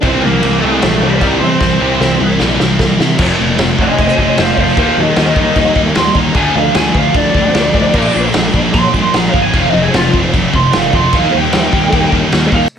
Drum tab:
CC |x-x-x-x-|--------|x-x-x-x-|x-x-x-x-|
SD |----o---|o-o-oooo|--o---o-|--o---o-|
BD |o-----o-|o-----o-|o--ooo-o|o--ooo-o|

CC |x-x-x-x-|x-x-x-x-|x-x-x-x-|x-x-x-x-|
SD |--o---o-|--o---o-|--o---o-|--o---o-|
BD |o--ooo-o|o--ooo-o|o--ooo-o|o--ooo-o|